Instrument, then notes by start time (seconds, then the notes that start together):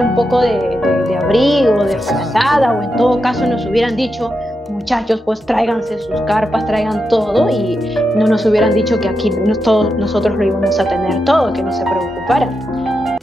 upright piano
Already playing: D#2 A#2 G#5
0.01 F#3 F#5
0.41 A#4
0.82 G#1 C#5
1.22 D#2 B4
1.63 D#5
2.07 A#1 G#5
2.51 A#3 D#4
2.70 F#5
2.92 A#1 B3 D4 F5
3.34 D#2 F#3 A#3 D#4 F5
4.30 D#5
5.67 A#4
6.11 D#2 D#5
6.53 A#3 D#4 G5
6.95 F5
7.35 A#2 D#5
7.76 A#3 D#4
7.96 D5
8.17 D#5
8.58 E2 C5
9.00 A#3 G4
9.81 E2
10.21 A#3 G4
10.63 D5
10.86 G5
11.08 F2
11.47 C4 F4
11.66 F5
11.86 A#5
12.26 C2 G#5
12.68 C4 F4
12.86 G5
13.05 F5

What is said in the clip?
un poco de, de- de abrigo, de sí. o en todo caso nos hubieran dicho, muchachos, pues tráiganse sus carpas, traigan todo, y no nos hubieran dicho que aquí nos- todos nosotros lo íbamos a tener todo, que no se preocuparan.